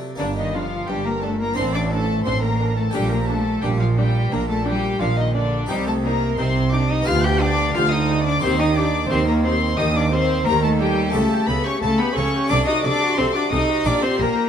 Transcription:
Already playing: C3
0.16 G1 G2 D3 A#3 D4 D5
0.36 D#3 D#4 D#5
0.54 F3 D4 F4 F5
0.88 G1 G2 G3 D4 G4 G5
1.05 A#3 A#4 A#5
1.22 A3 D4 A4 A5
1.40 A#3 A#4 A#5
1.54 A1 A2 C4 D4 C5 C6
1.74 D4 D5 D6
1.91 A3 D4 A4 A5
2.25 A1 A2 C4 D4 C5 C6
2.42 A#3 A#4 A#5
2.60 D4
2.77 A3 A4 A5
2.91 A#1 A#2 D4 G4 G5
2.95 G3
3.12 A#3 A#4 A#5
3.28 A3 D4 A4 A5
3.62 A#1 A#2 G3 D4 G4 G5
3.80 F3 F4 F5
3.97 G3 D4 G4 G5
4.31 A#1 A#2 A#3 D4 A#4 A#5
4.49 A3 A4 A5
4.66 G3 D4 G4 G5
5.00 A#1 A#2 F3 D4 F4 F5
5.18 D#3 D#4 D#5
5.35 D3 D4 D5
5.66 C2 C3 G3 D#4 G4 G5
5.70 G4
5.87 A3 A4 A5
6.04 A#3 D#4 A#4 A#5
6.38 C2 C3 C4 D#4 C5 C6
6.72 D4 D#4 D5 D6
6.90 D#4 D#5 D#6
7.02 B3 F4 G4
7.06 D2 D3 F4 G4 F5 F6
7.24 G4 G5 G6
7.41 D4 G4 D5 D6
7.74 D2 D3 F4 G4 F5 F6
7.91 D#4 D#5 D#6
8.09 G4
8.24 D4 D5 D6
8.40 D#2 D#3 C4 D#4 G4 C5 C6
8.58 D#4 D#5 D#6
8.75 D4 G4 D5 D6
9.10 D#2 D#3 C4 G4 C5 C6
9.27 A#3 A#4 A#5
9.43 C4 G4 C5 C6
9.77 D#2 D#3 D#4 G4 D#5 D#6
9.95 D4 D5 D6
10.11 C4 G4 C5 C6
10.46 D#2 D#3 A#3 G4 A#4 A#5
10.63 A3 A4 A5
10.79 G3 G4 G5
11.10 C#3 A3 E4 G4 A4
11.14 C#2 C#3 A5
11.31 G4
11.48 C#2 C#3 B3 A4 B4 B5
11.65 C#4 G4 C#5 C#6
11.81 C#2 C#3 A3 A4 A5
11.99 B3 G4 B4 B5
12.15 C#2 C#3 C#4 A4 C#5 C#6
12.33 G4
12.46 C2 A3 D4 F#4 A4 D5 D6
12.50 C3
12.67 D#4 F#4 D#5 D#6
12.84 C2 C3 D4 A4 D5 D6
13.01 F#4
13.18 C2 C3 C4 A4 C5 C6
13.35 D4 F#4 D5 D6
13.51 C2 C3 D#4 A4 D#5 D#6
13.69 F#4
13.83 A#1 A#2 D4 G4 A#4 D5 D6
14.03 C4 G4 C5 C6
14.19 A#1 A#2 A#3 A#4 A#5
14.37 G4

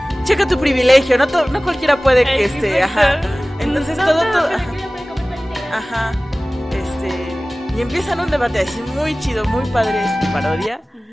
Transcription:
Already playing: A5
0.09 D2 C4 E4 F#4 A4 F#5 C6, kick, closed hi-hat
0.29 closed hi-hat
0.48 C4 E4 F#4 C5, kick, closed hi-hat
0.69 cross-stick, closed hi-hat
0.88 cross-stick, closed hi-hat
1.08 closed hi-hat
1.29 muted fingered electric bass stroke, closed hi-hat
1.47 C2, kick, cross-stick, closed hi-hat
1.67 closed hi-hat
1.87 muted fingered electric bass stroke, closed hi-hat
2.05 D2, kick, closed hi-hat
2.25 closed hi-hat
2.44 C2, cross-stick, closed hi-hat
2.64 closed hi-hat
2.82 closed hi-hat
3.01 F#1, kick, closed hi-hat
3.22 G1 B3 D4 F#4 G4 A4 F#5 B5, kick, closed hi-hat
3.42 closed hi-hat
3.60 B3 D4 F#4 B4, kick, closed hi-hat
3.81 cross-stick, closed hi-hat
3.99 cross-stick, closed hi-hat
4.20 closed hi-hat
4.40 muted fingered electric bass stroke, closed hi-hat
4.59 G1, kick, cross-stick, closed hi-hat
4.78 closed hi-hat
4.98 muted fingered electric bass stroke, closed hi-hat
5.17 B1, kick, closed hi-hat
5.37 closed hi-hat
5.55 cross-stick, closed hi-hat
5.75 closed hi-hat
5.94 C2, closed hi-hat
6.13 kick, closed hi-hat
6.32 D2 C4 E4 F#4 A4 D5 A5, kick, closed hi-hat
6.52 closed hi-hat
6.70 C4 E4 F#4, kick, closed hi-hat
6.74 C5
6.91 cross-stick, closed hi-hat
7.09 cross-stick, closed hi-hat
7.30 closed hi-hat
7.50 muted fingered electric bass stroke, closed hi-hat
7.69 C2, kick, closed hi-hat
7.90 E2, closed hi-hat
8.09 closed hi-hat
8.28 muted fingered electric bass stroke, kick, closed hi-hat
8.47 D2, closed hi-hat
8.67 muted fingered electric bass stroke, cross-stick, closed hi-hat
8.86 D2, closed hi-hat
9.05 D3, open hi-hat
9.25 kick, closed hi-hat
9.42 G1 D3 F#3 A3 B3 E4 A4 A5 B5, kick, closed hi-hat, muted triangle
9.49 B3
9.64 closed hi-hat, muted triangle
9.83 G5, closed hi-hat, triangle
10.03 snare, closed hi-hat, muted triangle
10.21 G1, snare, closed hi-hat, muted triangle
10.41 closed hi-hat, muted triangle
10.60 B5, closed hi-hat, triangle

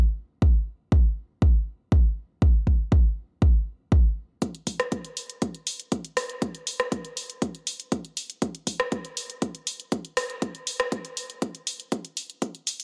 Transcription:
0.42 kick
0.92 kick
1.42 kick
1.92 kick
2.42 kick
2.67 kick
2.92 kick
3.42 kick
3.92 kick
4.42 kick, closed hi-hat
4.55 closed hi-hat
4.67 kick, open hi-hat
4.80 cross-stick, closed hi-hat
4.92 kick, closed hi-hat
5.05 closed hi-hat
5.17 open hi-hat
5.30 closed hi-hat
5.42 kick, closed hi-hat
5.55 closed hi-hat
5.67 open hi-hat
5.80 closed hi-hat
5.92 kick, closed hi-hat
6.05 closed hi-hat
6.17 cross-stick, open hi-hat
6.30 closed hi-hat
6.42 kick, closed hi-hat
6.55 closed hi-hat
6.67 open hi-hat
6.80 cross-stick, closed hi-hat
6.92 kick, closed hi-hat
7.05 closed hi-hat
7.17 open hi-hat
7.30 closed hi-hat
7.42 kick, closed hi-hat
7.55 closed hi-hat
7.67 open hi-hat
7.80 closed hi-hat
7.92 kick, closed hi-hat
8.05 closed hi-hat
8.17 open hi-hat
8.30 closed hi-hat
8.42 kick, closed hi-hat
8.55 closed hi-hat
8.67 kick, open hi-hat
8.80 cross-stick, closed hi-hat
8.92 kick, closed hi-hat
9.05 closed hi-hat
9.17 open hi-hat
9.30 closed hi-hat
9.42 kick, closed hi-hat
9.55 closed hi-hat
9.67 open hi-hat
9.80 closed hi-hat
9.92 kick, closed hi-hat
10.05 closed hi-hat
10.17 cross-stick, open hi-hat
10.30 closed hi-hat
10.42 kick, closed hi-hat
10.55 closed hi-hat
10.67 open hi-hat
10.80 cross-stick, closed hi-hat
10.92 kick, closed hi-hat
11.05 closed hi-hat
11.17 open hi-hat
11.30 closed hi-hat
11.42 kick, closed hi-hat
11.55 closed hi-hat
11.67 open hi-hat
11.80 closed hi-hat
11.92 kick, closed hi-hat
12.05 closed hi-hat
12.17 open hi-hat
12.30 closed hi-hat
12.42 kick, closed hi-hat, shaker
12.55 closed hi-hat
12.67 open hi-hat, shaker
12.80 closed hi-hat, shaker

